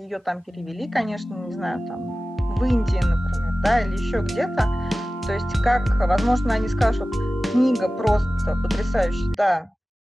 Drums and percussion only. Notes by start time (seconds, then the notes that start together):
2.39 kick
2.57 kick
2.70 kick
2.88 kick
3.02 kick, closed hi-hat
3.34 shaker
3.66 snare, closed hi-hat
3.97 shaker
4.29 closed hi-hat
4.59 kick, closed hi-hat, shaker
4.91 snare, closed hi-hat
5.23 closed hi-hat, shaker
5.55 kick, closed hi-hat
5.86 kick, shaker
6.18 snare, closed hi-hat
6.50 snare, shaker
6.81 kick, closed hi-hat
7.13 closed hi-hat, shaker
7.44 snare, closed hi-hat
7.75 closed hi-hat, shaker
8.07 kick, closed hi-hat
8.39 shaker
8.71 snare, closed hi-hat
9.02 shaker